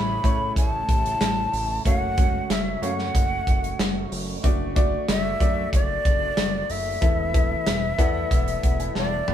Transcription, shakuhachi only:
0.00 0.53 B5 medium
0.57 1.82 A5 loud
1.86 1.98 F5 loud
1.98 2.53 F#5 loud
2.51 2.85 E5 medium
2.84 2.96 F5 loud
2.96 4.12 F#5 loud
5.10 5.70 E5 loud
5.74 6.73 D5 loud
6.71 8.96 E5 loud
8.98 9.34 D5 medium

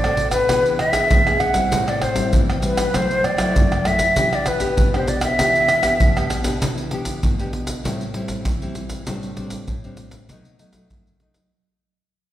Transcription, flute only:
0.00 0.32 D5 loud
0.32 0.76 B4 loud
0.79 1.41 E5 loud
1.40 1.90 F#5 loud
1.88 2.04 D5 medium
2.02 2.36 C5 medium
2.65 2.97 B4 medium
2.95 3.26 C5 medium
3.25 3.88 D5 medium
3.87 4.36 E5 medium
4.35 4.49 D5 medium
4.48 4.93 B4 medium
4.96 5.10 C5 medium
5.09 5.23 D5 medium
5.23 6.27 E5 medium

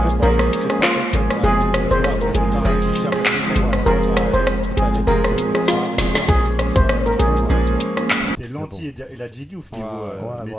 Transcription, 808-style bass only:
0.00 0.20 A#1 loud
0.22 0.50 A#1 loud
1.13 1.29 G#1 medium
1.43 1.87 F1 loud
1.91 2.31 F1 medium
2.35 2.62 G1 medium
2.65 2.92 F1 loud
3.56 3.83 G1 loud
3.86 4.29 F1 loud
4.34 4.73 F1 medium
4.77 5.04 G1 medium
5.07 5.35 F1 loud
5.98 6.14 F1 loud
6.29 6.72 A#1 loud
6.76 7.16 G#1 medium
7.20 7.47 A#1 medium
7.50 7.77 A#1 loud

